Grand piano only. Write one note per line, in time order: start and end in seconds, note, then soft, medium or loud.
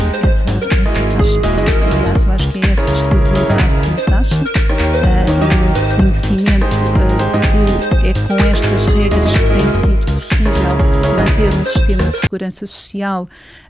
0.00 0.22 G#3 medium
0.00 0.22 D#4 medium
0.00 0.22 G4 medium
0.00 0.22 G#4 medium
0.00 0.22 D#5 medium
0.86 1.41 G#3 medium
0.86 1.41 E4 medium
0.86 1.41 F#4 medium
0.86 1.41 G#4 medium
0.86 1.41 D#5 medium
1.43 1.54 G#3 medium
1.43 1.54 E4 medium
1.43 1.54 F#4 medium
1.43 1.54 G#4 medium
1.43 1.54 D#5 medium
1.57 1.78 G#3 loud
1.57 1.78 E4 medium
1.57 1.78 F#4 medium
1.57 1.78 G#4 medium
1.57 1.78 D#5 loud
1.81 2.01 G#3 medium
1.81 2.01 E4 medium
1.81 2.01 F#4 medium
1.81 2.01 G#4 medium
1.81 2.01 D#5 loud
2.77 3.09 C#3 medium
2.77 3.09 E4 medium
2.77 3.09 G#4 medium
2.77 3.09 A#4 medium
2.77 3.09 C#5 medium
3.11 3.33 C#3 medium
3.11 3.33 E4 medium
3.11 3.33 G#4 medium
3.11 3.33 A#4 medium
3.11 3.33 C#5 loud
3.35 3.46 C#3 medium
3.35 3.46 E4 medium
3.35 3.46 G#4 medium
3.35 3.46 A#4 medium
3.35 3.46 C#5 loud
3.49 3.82 C#3 medium
3.49 3.82 E4 medium
3.49 3.82 G#4 medium
3.49 3.82 A#4 medium
3.49 3.82 D#5 loud
4.69 5.25 D#3 medium
4.69 5.25 D#4 medium
4.69 5.25 G4 medium
4.69 5.25 A#4 medium
4.69 5.25 C#5 medium
5.27 5.39 D#3 medium
5.27 5.39 D#4 medium
5.27 5.39 G4 medium
5.27 5.39 A#4 medium
5.27 5.39 C#5 medium
5.41 5.98 D#3 loud
5.41 5.98 D#4 medium
5.41 5.98 G4 medium
5.41 5.98 A#4 medium
5.41 5.98 D#5 loud
6.61 6.93 G#3 medium
6.61 6.93 D#4 medium
6.61 6.93 G4 medium
6.61 6.93 G#4 medium
6.61 6.93 C5 medium
6.95 7.17 G#3 medium
6.95 7.17 D#4 medium
6.95 7.17 G4 medium
6.95 7.17 G#4 medium
6.95 7.17 A#4 loud
7.19 7.30 G#3 medium
7.19 7.30 D#4 medium
7.19 7.30 G4 medium
7.19 7.30 G#4 medium
7.19 7.30 C5 loud
7.33 7.90 G#3 medium
7.33 7.90 D#4 medium
7.33 7.90 G4 medium
7.33 7.90 G#4 medium
7.33 7.90 D#5 medium
8.53 9.09 G#3 medium
8.53 9.09 E4 medium
8.53 9.09 F#4 medium
8.53 9.09 G#4 medium
8.53 9.09 D#5 medium
9.11 9.22 G#3 medium
9.11 9.22 E4 medium
9.11 9.22 F#4 medium
9.11 9.22 G#4 medium
9.11 9.22 D#5 medium
9.25 9.46 G#3 medium
9.25 9.46 E4 medium
9.25 9.46 F#4 medium
9.25 9.46 G#4 medium
9.25 9.46 D#5 loud
9.49 9.69 G#3 medium
9.49 9.69 E4 medium
9.49 9.69 F#4 medium
9.49 9.69 G#4 medium
9.49 9.69 D#5 loud
10.45 10.77 C#3 medium
10.45 10.77 E4 medium
10.45 10.77 G#4 medium
10.45 10.77 A#4 medium
10.45 10.77 C#5 medium
10.79 11.01 C#3 medium
10.79 11.01 E4 medium
10.79 11.01 G#4 medium
10.79 11.01 A#4 medium
10.79 11.01 C#5 loud
11.03 11.14 C#3 medium
11.03 11.14 E4 medium
11.03 11.14 G#4 medium
11.03 11.14 A#4 medium
11.03 11.14 C#5 loud
11.17 11.50 C#3 medium
11.17 11.50 E4 medium
11.17 11.50 G#4 medium
11.17 11.50 A#4 medium
11.17 11.50 D#5 loud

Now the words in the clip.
essa, essa taxa. Aliás, eu acho que é essa estabilidade na taxa uh, e um reconhecimento uh, de que é com estas regras que tem sido possível manter um sistema de segurança social